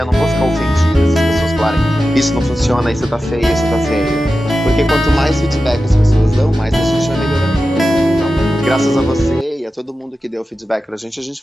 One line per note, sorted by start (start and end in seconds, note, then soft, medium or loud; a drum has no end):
0.00 0.11 E2 medium
0.00 0.14 B4 medium
0.12 0.74 A1 loud
0.12 0.92 A2 medium
0.12 0.53 E3 medium
0.12 0.24 G#3 medium
0.12 0.24 C#4 medium
0.12 0.58 E4 loud
0.12 0.24 E4 medium
0.12 1.50 G#4 soft
0.12 kick medium
0.12 cross-stick medium
0.12 snare soft
0.32 0.91 G#3 medium
0.32 0.91 C#4 medium
0.32 snare soft
0.52 0.91 D#3 medium
0.52 snare soft
0.56 0.94 D#4 loud
0.73 0.93 E2 medium
0.73 kick soft
0.73 cross-stick medium
0.73 snare soft
0.92 1.33 E2 medium
0.92 1.11 C#3 medium
0.92 1.75 E3 medium
0.92 1.36 G#3 medium
0.92 1.14 C#4 medium
0.92 1.36 C#4 medium
0.92 1.36 E4 medium
0.92 kick medium
0.92 snare soft
1.12 1.55 E3 medium
1.12 1.58 E4 loud
1.12 snare soft
1.35 1.74 E2 medium
1.35 cross-stick medium
1.35 snare soft
1.54 1.98 D#3 medium
1.54 1.95 B3 medium
1.54 1.95 C#4 medium
1.54 2.01 D#4 loud
1.54 kick soft
1.54 snare soft
1.77 2.39 A1 loud
1.77 2.58 A2 medium
1.77 kick medium
1.77 snare soft
1.96 2.39 C#3 medium
1.96 2.57 E3 medium
1.96 2.57 B3 medium
1.96 2.57 C#4 medium
1.96 2.42 C#4 medium
1.96 snare soft
2.18 cross-stick medium
2.18 snare soft
2.38 2.58 C#2 medium
2.38 3.00 B2 medium
2.38 3.02 B3 medium
2.38 kick soft
2.38 snare soft
2.59 2.98 C#2 loud
2.59 3.40 A2 medium
2.59 3.01 E3 medium
2.59 3.01 B3 medium
2.59 3.01 C#4 medium
2.59 kick medium
2.59 snare soft
2.79 3.58 A4 soft
2.79 snare soft
3.01 3.39 C#2 medium
3.01 cross-stick medium
3.01 snare soft
3.22 3.60 F#3 medium
3.22 3.60 A3 medium
3.22 3.60 C#4 medium
3.22 kick soft
3.22 snare soft
3.43 4.05 D2 loud
3.43 4.23 D3 medium
3.43 3.86 E3 medium
3.43 3.86 E4 loud
3.43 kick medium
3.43 cross-stick medium
3.43 snare soft
3.63 snare soft
3.83 4.27 D3 medium
3.83 4.42 F#3 medium
3.83 4.43 A3 medium
3.83 4.29 D4 loud
3.83 snare soft
4.05 4.24 A1 medium
4.05 kick soft
4.05 cross-stick medium
4.05 snare soft
4.25 4.64 A1 medium
4.25 5.06 A2 medium
4.25 4.45 C#3 medium
4.25 4.47 C#4 medium
4.25 kick medium
4.25 snare soft
4.45 4.84 E3 medium
4.45 5.04 F#3 medium
4.45 5.04 A3 medium
4.45 5.04 C#4 medium
4.45 snare soft
4.49 4.86 E4 loud
4.67 5.05 A1 medium
4.67 cross-stick medium
4.67 snare soft
4.87 5.30 D#3 medium
4.87 5.31 D#4 loud
4.87 kick soft
4.87 snare soft
5.08 5.71 C#2 loud
5.08 5.88 C#3 medium
5.08 5.46 E3 medium
5.08 5.46 B3 medium
5.08 5.46 D#4 medium
5.08 kick medium
5.08 snare soft
5.29 5.72 C#3 medium
5.29 5.72 C#4 medium
5.29 snare soft
5.49 5.90 E3 soft
5.49 5.91 B3 medium
5.49 5.91 D#4 medium
5.49 6.20 G#4 soft
5.49 cross-stick medium
5.49 snare soft
5.70 5.89 G#1 medium
5.70 6.32 B2 medium
5.70 6.32 B3 medium
5.70 kick soft
5.70 snare soft
5.90 6.28 G#1 medium
5.90 6.71 G#2 medium
5.90 6.90 D#4 medium
5.90 kick medium
5.90 snare soft
6.07 7.03 F#4 soft
6.07 snare soft
6.11 6.70 E3 medium
6.11 6.70 B3 medium
6.11 6.70 D#4 medium
6.22 7.15 G#4 soft
6.31 6.70 G#1 medium
6.31 cross-stick medium
6.31 snare soft
6.52 kick soft
6.52 snare soft
6.72 7.34 B1 loud
6.72 7.53 B2 medium
6.72 7.16 E3 medium
6.72 6.99 A3 medium
6.72 9.41 B3 medium
6.72 6.99 C#4 medium
6.72 7.17 E4 loud
6.72 7.00 E4 medium
6.72 9.41 F#4 medium
6.72 8.37 B4 medium
6.72 8.35 C#5 medium
6.72 kick medium
6.72 cross-stick medium
6.72 snare soft
6.93 snare soft
7.12 7.58 D#3 medium
7.12 7.73 A3 medium
7.12 7.73 C#4 soft
7.12 7.58 D#4 loud
7.12 snare soft
7.33 7.53 F#2 medium
7.33 kick soft
7.33 cross-stick medium
7.33 snare soft
7.54 7.93 F#2 medium
7.54 7.75 C#3 medium
7.54 8.36 F#3 medium
7.54 7.76 C#4 medium
7.54 kick medium
7.54 snare soft
7.74 8.19 E3 medium
7.74 8.34 A3 medium
7.74 8.55 C#4 medium
7.74 8.35 C#4 medium
7.74 8.35 E4 medium
7.74 snare soft
7.80 8.23 E4 loud
7.92 8.68 B3 soft
7.92 cross-stick medium
7.92 snare soft
7.96 8.35 F#2 medium
8.07 8.80 F#4 soft
8.16 8.59 D#3 medium
8.16 kick soft
8.16 snare soft
8.21 8.60 D#4 medium
8.37 8.99 A1 loud
8.37 9.19 A2 medium
8.37 8.64 G#3 medium
8.37 8.65 C#4 medium
8.37 8.65 E4 medium
8.37 9.41 G#4 medium
8.37 9.41 C#5 medium
8.37 kick medium
8.37 snare soft
8.57 9.03 C#3 medium
8.57 snare soft
8.62 9.04 C#4 medium
8.77 9.38 G#3 medium
8.77 9.38 C#4 medium
8.77 9.38 E4 medium
8.77 cross-stick medium
8.77 snare soft
8.99 9.18 E2 medium
8.99 9.41 B2 medium
8.99 9.41 B3 medium
8.99 kick soft
8.99 snare soft
9.18 9.41 E2 medium
9.18 9.41 E3 medium
9.18 9.41 E4 soft
9.18 kick medium
9.18 snare soft
9.34 9.41 G#4 soft